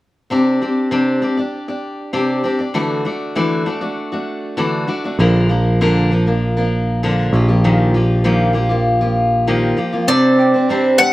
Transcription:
0.30 C3 C4 D4 G4 D5
0.61 C4 D4 G4 D5
0.91 C3 C4 D4 G4 D5
1.22 C4 D4 G4 D5
1.37 D4 G4 D5
1.68 D4 G4 D5
2.13 C3 C4 D4 G4 D5
2.44 C4 D4 G4 D5
2.59 D4 G4 D5
2.74 D3 E3 A3 D4 F#4 D5
3.05 A3 D4 F#4 D5
3.35 D3 E3 A3 D4 F#4 D5
3.66 A3 D4 F#4 D5
3.81 A3 D4 F#4 D5
4.12 A3 D4 F#4 D5
4.57 D3 E3 A3 D4 F#4 D5
4.87 A3 D4 F#4 D5
5.04 A3 D4 F#4 D5
5.19 A#1 A#2 D3 F3 A#3 D4 A#4
5.49 F3 A#3 D4 A#4
5.81 A#2 D3 F3 A#3 D4 A#4
6.11 F3 A#3 D4 A#4
6.26 F3 A#3 D4 A#4
6.57 F3 A#3 D4 A#4
7.03 A#2 D3 F3 A#3 D4 A#4
7.33 A#1 F3 A#3 F4 G4
7.48 F3 A#3 F4 G4
7.64 A#2 D#3 F3 A#3 F4 G4
7.94 F3 A#3 F4 G4
8.24 A#2 D#3 F3 A#3 F4 G4
8.53 F3 A#3 F4 G4
8.69 F3 A#3 F4 G4
9.01 F3 A#3 F4 G4
9.47 A#2 D#3 F3 A#3 F4 G4
9.77 F3 A#3 F4 G4
9.93 F3 A#3 F4 G4
10.07 C3 G3 C4 D4 C5 D5
10.38 G4
10.54 C4 D4 C5
10.69 C3 G3 C4 D4 C5
10.98 G3 C4 D4 C5 F#5

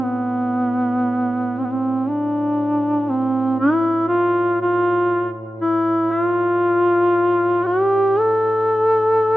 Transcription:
Already playing: A2
0.03 B3
1.58 C4
1.64 B3
1.71 C4
2.09 D4
3.09 C4
3.59 E4
4.08 F4
4.61 F4
5.61 E4
6.11 F4
7.66 G4
8.19 A4

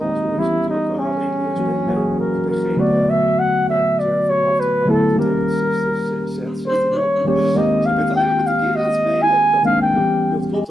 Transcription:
Already playing: D#3 G#3 A#3 C4 D#4 G4
0.37 E3 G3 B3 C#4 E4
0.41 G4
0.69 D#4
0.99 C#4
1.56 E3 F#3 A#3 C#4 F#4
1.86 E3 F#3 A#3 C#4 F#4
1.96 G#4
2.19 A#4
2.50 A#4
2.76 D3 F#3 A3 B3 F#4 D5
3.10 E5
3.39 F#5
3.69 E5
3.99 D5
4.29 C#5
4.60 B4
4.85 D3 F#3 A3 B3 E4
4.90 A4
5.15 D#3 G3 A#3 C#4 G4 A#4
6.67 C5
6.97 C#5
7.24 D#3 G3 A#3 C#4 G4 C#5
7.54 D#3 G#3 A#3 C4 G4 D#5
7.86 F5
8.16 G5
8.46 F5
8.76 D#5
9.22 G#5
9.63 D#3 G#3 A#3 C4 F5
9.67 D4
9.82 G5
9.93 E3 G3 B3 C#4 G4
10.54 G4 D#5

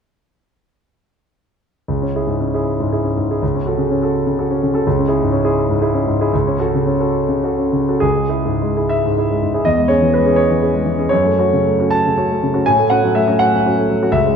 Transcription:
1.88 C#2
2.02 C#4
2.16 E4 G#4
2.27 G#2
2.40 C#4
2.54 E4 G#4
2.80 G#2
2.92 E4 G#4
3.03 C#4
3.17 G#2
3.31 E4 G#4
3.42 C#2
3.55 C#4
3.66 F#4 A4
3.78 C#3
3.91 C#4
4.02 F#4 A4
4.26 C#3
4.39 F#4 A4
4.50 C#4
4.63 C#3
4.74 F#4 A4
4.87 C#2
4.99 C#4
5.08 E4 G#4
5.22 G#2
5.32 C#4
5.44 E4 G#4
5.69 G#2
5.82 E4 G#4
5.94 C#4
6.07 G#2
6.21 E4 G#4
6.34 C#2
6.47 C#4
6.60 F#4 A4
6.74 C#3
6.86 C#4
7.00 F#4 A4
7.29 C#3
7.43 F#4 A4
7.58 C#4
7.72 C#3
7.88 F#4 A4
8.00 C#2 G#4
8.15 G#3
8.29 E4 G#4
8.45 G#2
8.62 G#3
8.77 E4 G#4
8.89 E5
9.05 G#2
9.17 E4 G#4
9.31 G#3
9.43 G#2
9.54 E4 G#4
9.65 E2 D#5
9.78 G#3
9.88 C#4 G#4 C#5
10.01 E3
10.14 G#3 B4
10.26 C#4 G#4
10.36 C#5
10.50 E3
10.63 C#4 G#4
10.74 G#3
10.85 E3
10.97 C#4 G#4
11.09 F#2 C#5
11.25 A3
11.39 C#4 F#4
11.53 C#3
11.66 A3
11.79 C#4 F#4
11.90 A5
12.06 C#3
12.18 C#4 F#4
12.31 A3
12.43 C#3
12.54 C#4 F#4
12.66 A2 G#5
12.79 A3
12.90 C#4 F#4 F#5
13.04 F#3
13.15 A3 E5
13.28 C#4 F#4
13.39 F#5
13.54 F#3
13.66 C#4 F#4
13.78 A3
13.89 F#3
14.03 C#4 F#4
14.12 C#2 E5
14.26 G#3

